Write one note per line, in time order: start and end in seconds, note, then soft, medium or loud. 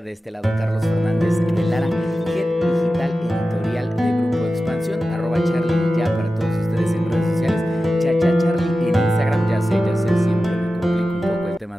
0.44 1.87 A2 soft
0.82 1.56 E3 soft
1.21 2.27 F3 soft
1.57 2.25 E3 soft
1.91 2.96 A3 soft
2.26 2.93 E3 soft
2.61 3.64 F3 soft
2.94 3.98 E3 soft
3.30 4.62 A2 soft
3.64 4.66 A3 soft
3.98 4.32 B3 soft
4.32 5.00 E3 soft
4.67 5.69 A3 soft
5.01 5.68 E3 soft
5.35 6.05 F3 soft
5.69 6.04 E3 soft
6.05 7.44 A2 medium
6.41 7.11 E3 soft
6.77 7.84 F3 soft
7.12 7.83 E3 soft
7.48 8.07 A3 medium
7.84 8.57 E3 soft
8.22 8.94 F3 soft
8.58 8.95 E3 medium
8.94 10.41 A2 medium
9.33 10.07 F3 soft
9.71 10.44 G3 soft
10.08 10.81 F3 soft
10.44 11.07 A3 medium
10.82 11.57 F3 soft
11.22 11.57 G3 soft